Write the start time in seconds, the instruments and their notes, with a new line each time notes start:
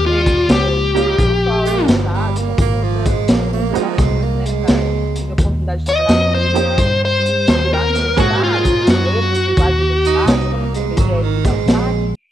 Already playing: fingered electric bass D#2
0.06 lead electric guitar F4
0.26 kick, closed hi-hat
0.49 fingered electric bass C#2, lead electric guitar G4, snare, closed hi-hat
0.95 honky-tonk piano G3 A#3 C#4 D#4 F4, closed hi-hat
1.18 fingered electric bass A#1, kick, closed hi-hat
1.66 tenor saxophone A#3, closed hi-hat
1.88 fingered electric bass G1, tenor saxophone F3, snare, closed hi-hat
2.14 tenor saxophone G3
2.36 tenor saxophone A#3, closed hi-hat
2.58 fingered electric bass G#1, tenor saxophone A#3, kick, closed hi-hat
2.83 tenor saxophone F3
3.06 tenor saxophone G#3, kick, closed hi-hat
3.28 fingered electric bass A#1, tenor saxophone A#3, snare, closed hi-hat
3.53 tenor saxophone A#3
3.73 tenor saxophone F3, honky-tonk piano G#3 A#3 C4 D#4 F#4, muted fingered electric bass stroke, closed hi-hat
3.98 fingered electric bass C2, tenor saxophone G#3, kick, snare, closed hi-hat
4.23 tenor saxophone A#3
4.46 tenor saxophone G#3, closed hi-hat
4.68 fingered electric bass C#2, snare, closed hi-hat
5.16 closed hi-hat
5.38 fingered electric bass D#2, kick, closed hi-hat
5.86 lead electric guitar D#5, closed hi-hat
6.09 fingered electric bass F2, snare, closed hi-hat
6.34 lead electric guitar C5
6.54 honky-tonk piano F3 A#3 C#4 D#4 G4, closed hi-hat
6.78 fingered electric bass G2, kick, closed hi-hat
7.05 lead electric guitar C5
7.26 closed hi-hat
7.47 fingered electric bass D#2, snare, closed hi-hat
7.74 lead electric guitar A#4
7.95 snare, closed hi-hat
8.16 fingered electric bass G#2, honky-tonk piano F#3 A#3 C4 D#4 G#4, lead electric guitar F#4, kick, closed hi-hat
8.43 lead electric guitar F4
8.65 kick, closed hi-hat
8.87 fingered electric bass F#2, lead electric guitar F#4, snare, closed hi-hat
9.35 closed hi-hat
9.57 fingered electric bass D#2, kick, closed hi-hat
10.05 tenor saxophone D#4, closed hi-hat
10.26 fingered electric bass C2, snare, closed hi-hat
10.53 tenor saxophone A#3
10.74 tenor saxophone G#3, closed hi-hat
10.97 fingered electric bass G#1, tenor saxophone F#3, kick, closed hi-hat
11.22 tenor saxophone D#3
11.45 tenor saxophone G#3, kick, snare, closed hi-hat
11.66 fingered electric bass A#1, snare, closed hi-hat